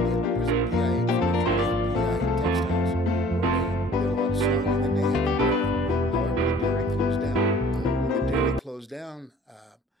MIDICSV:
0, 0, Header, 1, 6, 480
1, 0, Start_track
1, 0, Tempo, 490998
1, 1914, Time_signature, 4, 2, 24, 8
1, 8399, End_track
2, 0, Start_track
2, 0, Title_t, "Clean electric guitar"
2, 0, Program_c, 0, 27
2, 466, Note_on_c, 0, 62, 62
2, 468, Note_on_c, 0, 65, 70
2, 474, Note_on_c, 0, 70, 81
2, 596, Note_off_c, 0, 62, 0
2, 597, Note_off_c, 0, 65, 0
2, 600, Note_off_c, 0, 70, 0
2, 1429, Note_on_c, 0, 62, 77
2, 1435, Note_on_c, 0, 65, 76
2, 1439, Note_on_c, 0, 70, 89
2, 1558, Note_off_c, 0, 62, 0
2, 1561, Note_off_c, 0, 65, 0
2, 1563, Note_off_c, 0, 70, 0
2, 2390, Note_on_c, 0, 60, 73
2, 2399, Note_on_c, 0, 65, 78
2, 2402, Note_on_c, 0, 69, 79
2, 2519, Note_off_c, 0, 60, 0
2, 2523, Note_off_c, 0, 65, 0
2, 2525, Note_off_c, 0, 69, 0
2, 3352, Note_on_c, 0, 60, 84
2, 3354, Note_on_c, 0, 65, 89
2, 3360, Note_on_c, 0, 69, 92
2, 3481, Note_off_c, 0, 60, 0
2, 3481, Note_off_c, 0, 65, 0
2, 3485, Note_off_c, 0, 69, 0
2, 4307, Note_on_c, 0, 62, 72
2, 4311, Note_on_c, 0, 67, 69
2, 4319, Note_on_c, 0, 71, 72
2, 4438, Note_off_c, 0, 62, 0
2, 4440, Note_off_c, 0, 67, 0
2, 4444, Note_off_c, 0, 71, 0
2, 5268, Note_on_c, 0, 62, 65
2, 5275, Note_on_c, 0, 67, 76
2, 5280, Note_on_c, 0, 71, 76
2, 5398, Note_off_c, 0, 62, 0
2, 5402, Note_off_c, 0, 67, 0
2, 5404, Note_off_c, 0, 71, 0
2, 6225, Note_on_c, 0, 64, 69
2, 6229, Note_on_c, 0, 67, 73
2, 6234, Note_on_c, 0, 71, 80
2, 6356, Note_off_c, 0, 64, 0
2, 6358, Note_off_c, 0, 67, 0
2, 6360, Note_off_c, 0, 71, 0
2, 7191, Note_on_c, 0, 64, 79
2, 7197, Note_on_c, 0, 67, 86
2, 7199, Note_on_c, 0, 71, 75
2, 7318, Note_off_c, 0, 64, 0
2, 7321, Note_off_c, 0, 67, 0
2, 7322, Note_off_c, 0, 71, 0
2, 8147, Note_on_c, 0, 60, 73
2, 8152, Note_on_c, 0, 64, 74
2, 8159, Note_on_c, 0, 70, 82
2, 8275, Note_off_c, 0, 60, 0
2, 8278, Note_off_c, 0, 64, 0
2, 8282, Note_off_c, 0, 70, 0
2, 8399, End_track
3, 0, Start_track
3, 0, Title_t, "Clean electric guitar"
3, 0, Program_c, 1, 27
3, 1063, Note_on_c, 1, 67, 65
3, 1072, Note_on_c, 1, 58, 58
3, 1182, Note_off_c, 1, 67, 0
3, 1187, Note_off_c, 1, 58, 0
3, 1190, Note_on_c, 1, 69, 73
3, 1195, Note_on_c, 1, 60, 65
3, 1304, Note_off_c, 1, 69, 0
3, 1308, Note_off_c, 1, 60, 0
3, 1308, Note_on_c, 1, 70, 81
3, 1313, Note_on_c, 1, 62, 67
3, 1424, Note_on_c, 1, 72, 71
3, 1425, Note_off_c, 1, 62, 0
3, 1425, Note_off_c, 1, 70, 0
3, 1429, Note_on_c, 1, 64, 63
3, 1543, Note_off_c, 1, 72, 0
3, 1546, Note_off_c, 1, 64, 0
3, 1550, Note_on_c, 1, 65, 57
3, 1553, Note_on_c, 1, 74, 55
3, 1893, Note_off_c, 1, 74, 0
3, 1895, Note_off_c, 1, 65, 0
3, 5033, Note_on_c, 1, 57, 57
3, 5033, Note_on_c, 1, 65, 61
3, 5147, Note_off_c, 1, 65, 0
3, 5148, Note_off_c, 1, 57, 0
3, 5148, Note_on_c, 1, 67, 77
3, 5155, Note_on_c, 1, 59, 62
3, 5265, Note_off_c, 1, 67, 0
3, 5269, Note_off_c, 1, 59, 0
3, 5274, Note_on_c, 1, 69, 73
3, 5388, Note_off_c, 1, 69, 0
3, 5392, Note_on_c, 1, 71, 65
3, 5399, Note_on_c, 1, 62, 53
3, 5735, Note_off_c, 1, 71, 0
3, 5739, Note_off_c, 1, 62, 0
3, 8399, End_track
4, 0, Start_track
4, 0, Title_t, "Upright piano"
4, 0, Program_c, 2, 0
4, 0, Note_on_c, 2, 58, 77
4, 0, Note_on_c, 2, 62, 70
4, 0, Note_on_c, 2, 65, 67
4, 0, Note_on_c, 2, 70, 80
4, 0, Note_on_c, 2, 76, 60
4, 169, Note_off_c, 2, 58, 0
4, 170, Note_off_c, 2, 62, 0
4, 173, Note_off_c, 2, 65, 0
4, 174, Note_off_c, 2, 70, 0
4, 206, Note_off_c, 2, 76, 0
4, 224, Note_on_c, 2, 58, 70
4, 227, Note_on_c, 2, 62, 68
4, 231, Note_on_c, 2, 65, 68
4, 238, Note_on_c, 2, 67, 86
4, 595, Note_off_c, 2, 58, 0
4, 596, Note_off_c, 2, 62, 0
4, 598, Note_off_c, 2, 65, 0
4, 602, Note_off_c, 2, 67, 0
4, 705, Note_on_c, 2, 58, 77
4, 709, Note_on_c, 2, 62, 73
4, 713, Note_on_c, 2, 65, 74
4, 719, Note_on_c, 2, 70, 81
4, 984, Note_off_c, 2, 58, 0
4, 986, Note_off_c, 2, 62, 0
4, 988, Note_off_c, 2, 65, 0
4, 991, Note_off_c, 2, 70, 0
4, 1068, Note_on_c, 2, 58, 76
4, 1072, Note_on_c, 2, 62, 71
4, 1079, Note_on_c, 2, 65, 71
4, 1081, Note_on_c, 2, 72, 87
4, 1199, Note_on_c, 2, 81, 62
4, 1345, Note_off_c, 2, 58, 0
4, 1348, Note_off_c, 2, 62, 0
4, 1351, Note_off_c, 2, 65, 0
4, 1352, Note_off_c, 2, 72, 0
4, 1425, Note_off_c, 2, 81, 0
4, 1433, Note_on_c, 2, 79, 64
4, 1661, Note_off_c, 2, 79, 0
4, 1669, Note_on_c, 2, 77, 60
4, 1904, Note_on_c, 2, 57, 77
4, 1905, Note_on_c, 2, 60, 72
4, 1912, Note_on_c, 2, 65, 68
4, 1914, Note_on_c, 2, 69, 87
4, 2092, Note_off_c, 2, 57, 0
4, 2093, Note_off_c, 2, 60, 0
4, 2097, Note_off_c, 2, 65, 0
4, 2098, Note_off_c, 2, 69, 0
4, 2128, Note_off_c, 2, 77, 0
4, 2151, Note_on_c, 2, 57, 76
4, 2158, Note_on_c, 2, 65, 66
4, 2159, Note_on_c, 2, 60, 68
4, 2165, Note_on_c, 2, 68, 62
4, 2217, Note_off_c, 2, 68, 0
4, 2221, Note_on_c, 2, 69, 85
4, 2519, Note_off_c, 2, 57, 0
4, 2523, Note_off_c, 2, 60, 0
4, 2523, Note_off_c, 2, 65, 0
4, 2555, Note_off_c, 2, 69, 0
4, 2633, Note_on_c, 2, 57, 74
4, 2636, Note_on_c, 2, 60, 73
4, 2642, Note_on_c, 2, 65, 75
4, 2644, Note_on_c, 2, 69, 83
4, 2909, Note_off_c, 2, 57, 0
4, 2911, Note_off_c, 2, 60, 0
4, 2913, Note_off_c, 2, 65, 0
4, 2915, Note_off_c, 2, 69, 0
4, 2990, Note_on_c, 2, 57, 79
4, 2996, Note_on_c, 2, 60, 68
4, 2997, Note_on_c, 2, 65, 68
4, 3003, Note_on_c, 2, 69, 86
4, 3268, Note_off_c, 2, 57, 0
4, 3271, Note_off_c, 2, 60, 0
4, 3271, Note_off_c, 2, 65, 0
4, 3274, Note_off_c, 2, 69, 0
4, 3355, Note_on_c, 2, 57, 76
4, 3356, Note_on_c, 2, 60, 71
4, 3364, Note_on_c, 2, 65, 70
4, 3365, Note_on_c, 2, 69, 83
4, 3722, Note_off_c, 2, 57, 0
4, 3722, Note_off_c, 2, 60, 0
4, 3726, Note_off_c, 2, 65, 0
4, 3727, Note_off_c, 2, 69, 0
4, 3835, Note_on_c, 2, 59, 77
4, 3838, Note_on_c, 2, 62, 69
4, 3840, Note_on_c, 2, 67, 66
4, 3845, Note_on_c, 2, 71, 88
4, 4019, Note_off_c, 2, 59, 0
4, 4020, Note_off_c, 2, 62, 0
4, 4021, Note_off_c, 2, 67, 0
4, 4024, Note_off_c, 2, 71, 0
4, 4077, Note_on_c, 2, 59, 78
4, 4078, Note_on_c, 2, 62, 65
4, 4082, Note_on_c, 2, 67, 68
4, 4085, Note_on_c, 2, 71, 82
4, 4443, Note_off_c, 2, 59, 0
4, 4443, Note_off_c, 2, 62, 0
4, 4445, Note_off_c, 2, 67, 0
4, 4446, Note_off_c, 2, 71, 0
4, 4552, Note_on_c, 2, 59, 77
4, 4553, Note_on_c, 2, 62, 67
4, 4562, Note_on_c, 2, 67, 71
4, 4566, Note_on_c, 2, 71, 86
4, 4828, Note_off_c, 2, 59, 0
4, 4829, Note_off_c, 2, 62, 0
4, 4833, Note_off_c, 2, 67, 0
4, 4836, Note_off_c, 2, 71, 0
4, 4907, Note_on_c, 2, 59, 75
4, 4910, Note_on_c, 2, 62, 69
4, 4916, Note_on_c, 2, 67, 72
4, 4921, Note_on_c, 2, 71, 85
4, 5186, Note_off_c, 2, 59, 0
4, 5187, Note_off_c, 2, 62, 0
4, 5190, Note_off_c, 2, 67, 0
4, 5193, Note_off_c, 2, 71, 0
4, 5268, Note_on_c, 2, 59, 78
4, 5276, Note_on_c, 2, 62, 67
4, 5279, Note_on_c, 2, 67, 66
4, 5283, Note_on_c, 2, 71, 80
4, 5638, Note_off_c, 2, 59, 0
4, 5641, Note_off_c, 2, 62, 0
4, 5643, Note_off_c, 2, 67, 0
4, 5645, Note_off_c, 2, 71, 0
4, 5757, Note_on_c, 2, 59, 72
4, 5760, Note_on_c, 2, 64, 68
4, 5763, Note_on_c, 2, 67, 68
4, 5769, Note_on_c, 2, 71, 85
4, 5939, Note_off_c, 2, 59, 0
4, 5940, Note_off_c, 2, 64, 0
4, 5942, Note_off_c, 2, 67, 0
4, 5945, Note_off_c, 2, 71, 0
4, 5991, Note_on_c, 2, 59, 74
4, 5997, Note_on_c, 2, 64, 70
4, 6003, Note_on_c, 2, 67, 69
4, 6003, Note_on_c, 2, 71, 79
4, 6359, Note_off_c, 2, 59, 0
4, 6361, Note_off_c, 2, 64, 0
4, 6364, Note_off_c, 2, 71, 0
4, 6365, Note_off_c, 2, 67, 0
4, 6469, Note_on_c, 2, 59, 74
4, 6473, Note_on_c, 2, 64, 70
4, 6480, Note_on_c, 2, 67, 73
4, 6484, Note_on_c, 2, 71, 91
4, 6745, Note_off_c, 2, 59, 0
4, 6747, Note_off_c, 2, 64, 0
4, 6751, Note_off_c, 2, 67, 0
4, 6753, Note_off_c, 2, 71, 0
4, 6828, Note_on_c, 2, 59, 76
4, 6836, Note_on_c, 2, 64, 66
4, 6842, Note_on_c, 2, 67, 67
4, 6844, Note_on_c, 2, 71, 84
4, 7105, Note_off_c, 2, 59, 0
4, 7109, Note_off_c, 2, 64, 0
4, 7112, Note_off_c, 2, 67, 0
4, 7113, Note_off_c, 2, 71, 0
4, 7185, Note_on_c, 2, 59, 75
4, 7189, Note_on_c, 2, 64, 68
4, 7192, Note_on_c, 2, 67, 71
4, 7194, Note_on_c, 2, 69, 82
4, 7554, Note_off_c, 2, 59, 0
4, 7556, Note_off_c, 2, 64, 0
4, 7558, Note_off_c, 2, 67, 0
4, 7559, Note_off_c, 2, 69, 0
4, 7668, Note_on_c, 2, 60, 75
4, 7672, Note_on_c, 2, 64, 71
4, 7674, Note_on_c, 2, 67, 67
4, 7680, Note_on_c, 2, 70, 81
4, 7852, Note_off_c, 2, 60, 0
4, 7855, Note_off_c, 2, 64, 0
4, 7856, Note_off_c, 2, 67, 0
4, 7859, Note_off_c, 2, 70, 0
4, 7911, Note_on_c, 2, 60, 74
4, 7911, Note_on_c, 2, 63, 55
4, 7918, Note_on_c, 2, 67, 66
4, 7923, Note_on_c, 2, 72, 83
4, 7969, Note_off_c, 2, 63, 0
4, 7973, Note_on_c, 2, 64, 68
4, 8277, Note_off_c, 2, 60, 0
4, 8280, Note_off_c, 2, 67, 0
4, 8283, Note_off_c, 2, 72, 0
4, 8307, Note_off_c, 2, 64, 0
4, 8399, End_track
5, 0, Start_track
5, 0, Title_t, "Tonewheel organ"
5, 0, Program_c, 3, 16
5, 0, Note_on_c, 3, 53, 62
5, 0, Note_on_c, 3, 58, 55
5, 0, Note_on_c, 3, 62, 57
5, 0, Note_on_c, 3, 65, 69
5, 1895, Note_off_c, 3, 58, 0
5, 1895, Note_off_c, 3, 62, 0
5, 1913, Note_on_c, 3, 60, 55
5, 1917, Note_on_c, 3, 57, 56
5, 3796, Note_off_c, 3, 65, 0
5, 3801, Note_off_c, 3, 53, 0
5, 3816, Note_off_c, 3, 60, 0
5, 3818, Note_off_c, 3, 57, 0
5, 3831, Note_on_c, 3, 67, 69
5, 3832, Note_on_c, 3, 59, 59
5, 3832, Note_on_c, 3, 62, 59
5, 3833, Note_on_c, 3, 55, 60
5, 5734, Note_off_c, 3, 59, 0
5, 5734, Note_off_c, 3, 62, 0
5, 5752, Note_on_c, 3, 64, 54
5, 5759, Note_on_c, 3, 59, 53
5, 7632, Note_off_c, 3, 55, 0
5, 7651, Note_off_c, 3, 64, 0
5, 7655, Note_off_c, 3, 59, 0
5, 7671, Note_on_c, 3, 64, 58
5, 7673, Note_on_c, 3, 60, 56
5, 7678, Note_on_c, 3, 58, 62
5, 8399, Note_off_c, 3, 58, 0
5, 8399, Note_off_c, 3, 60, 0
5, 8399, Note_off_c, 3, 64, 0
5, 8399, Note_off_c, 3, 67, 0
5, 8399, End_track
6, 0, Start_track
6, 0, Title_t, "Fingered electric bass"
6, 0, Program_c, 4, 33
6, 0, Note_on_c, 4, 34, 93
6, 173, Note_off_c, 4, 34, 0
6, 351, Note_on_c, 4, 34, 83
6, 625, Note_off_c, 4, 34, 0
6, 711, Note_on_c, 4, 41, 84
6, 894, Note_off_c, 4, 41, 0
6, 951, Note_on_c, 4, 46, 83
6, 1135, Note_off_c, 4, 46, 0
6, 1192, Note_on_c, 4, 41, 84
6, 1375, Note_off_c, 4, 41, 0
6, 1430, Note_on_c, 4, 31, 82
6, 1614, Note_off_c, 4, 31, 0
6, 1674, Note_on_c, 4, 32, 85
6, 1856, Note_off_c, 4, 32, 0
6, 1916, Note_on_c, 4, 33, 92
6, 2098, Note_off_c, 4, 33, 0
6, 2160, Note_on_c, 4, 36, 82
6, 2340, Note_off_c, 4, 36, 0
6, 2395, Note_on_c, 4, 40, 84
6, 2577, Note_off_c, 4, 40, 0
6, 2635, Note_on_c, 4, 41, 83
6, 2818, Note_off_c, 4, 41, 0
6, 2873, Note_on_c, 4, 41, 81
6, 3147, Note_off_c, 4, 41, 0
6, 3233, Note_on_c, 4, 41, 76
6, 3325, Note_off_c, 4, 41, 0
6, 3354, Note_on_c, 4, 29, 83
6, 3537, Note_off_c, 4, 29, 0
6, 3593, Note_on_c, 4, 30, 84
6, 3776, Note_off_c, 4, 30, 0
6, 3832, Note_on_c, 4, 31, 92
6, 4016, Note_off_c, 4, 31, 0
6, 4193, Note_on_c, 4, 31, 81
6, 4467, Note_off_c, 4, 31, 0
6, 4550, Note_on_c, 4, 31, 82
6, 4734, Note_off_c, 4, 31, 0
6, 4796, Note_on_c, 4, 43, 88
6, 4978, Note_off_c, 4, 43, 0
6, 5028, Note_on_c, 4, 38, 86
6, 5213, Note_off_c, 4, 38, 0
6, 5273, Note_on_c, 4, 35, 85
6, 5365, Note_off_c, 4, 35, 0
6, 5508, Note_on_c, 4, 31, 75
6, 5602, Note_off_c, 4, 31, 0
6, 5629, Note_on_c, 4, 29, 77
6, 5722, Note_off_c, 4, 29, 0
6, 5748, Note_on_c, 4, 28, 102
6, 5933, Note_off_c, 4, 28, 0
6, 5993, Note_on_c, 4, 35, 80
6, 6175, Note_off_c, 4, 35, 0
6, 6232, Note_on_c, 4, 28, 89
6, 6414, Note_off_c, 4, 28, 0
6, 6473, Note_on_c, 4, 31, 76
6, 6655, Note_off_c, 4, 31, 0
6, 6715, Note_on_c, 4, 31, 76
6, 6987, Note_off_c, 4, 31, 0
6, 7076, Note_on_c, 4, 31, 73
6, 7166, Note_off_c, 4, 31, 0
6, 7192, Note_on_c, 4, 43, 86
6, 7374, Note_off_c, 4, 43, 0
6, 7435, Note_on_c, 4, 35, 81
6, 7616, Note_off_c, 4, 35, 0
6, 7669, Note_on_c, 4, 36, 111
6, 7852, Note_off_c, 4, 36, 0
6, 8030, Note_on_c, 4, 36, 87
6, 8122, Note_off_c, 4, 36, 0
6, 8155, Note_on_c, 4, 36, 84
6, 8399, Note_off_c, 4, 36, 0
6, 8399, End_track
0, 0, End_of_file